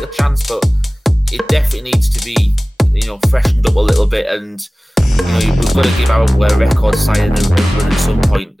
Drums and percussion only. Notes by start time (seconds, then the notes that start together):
0.19 kick, closed hi-hat
0.41 closed hi-hat
0.45 closed hi-hat
0.48 closed hi-hat
0.62 kick, closed hi-hat
0.84 closed hi-hat
1.06 kick, closed hi-hat
1.28 closed hi-hat
1.39 cross-stick
1.49 kick, closed hi-hat
1.71 closed hi-hat
1.93 kick, closed hi-hat
2.15 closed hi-hat
2.19 closed hi-hat
2.22 closed hi-hat
2.36 kick, closed hi-hat
2.58 closed hi-hat
2.80 kick, closed hi-hat
3.02 closed hi-hat
3.23 kick, closed hi-hat
3.45 kick, closed hi-hat
3.67 kick, closed hi-hat
3.88 kick, closed hi-hat
3.92 closed hi-hat
3.96 closed hi-hat
4.97 kick, closed hi-hat, crash
5.19 cross-stick, closed hi-hat
5.41 closed hi-hat
5.62 closed hi-hat
5.66 closed hi-hat
5.70 closed hi-hat
5.84 snare, closed hi-hat
6.06 closed hi-hat
6.28 closed hi-hat
6.49 closed hi-hat
6.71 kick, closed hi-hat
6.93 cross-stick, closed hi-hat
7.15 closed hi-hat
7.36 closed hi-hat
7.40 closed hi-hat
7.44 closed hi-hat
7.58 snare, closed hi-hat
7.80 closed hi-hat
7.92 snare
8.02 closed hi-hat
8.23 kick, closed hi-hat
8.35 cross-stick